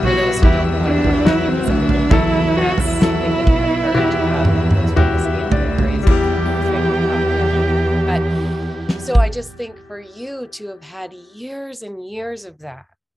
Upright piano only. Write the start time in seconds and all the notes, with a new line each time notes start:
Already playing: B2 G3 E4 F#4 G4
0.42 E4 F#4 G4
1.24 F#3 E4 F#4
2.10 B2 F#3 E4 A4
3.01 F#3 E4 A4
3.95 E4 F#4 G4
4.96 E4 F#4 G4 G5
5.25 E5
5.52 D5
6.03 E2 G3 E4
6.11 G4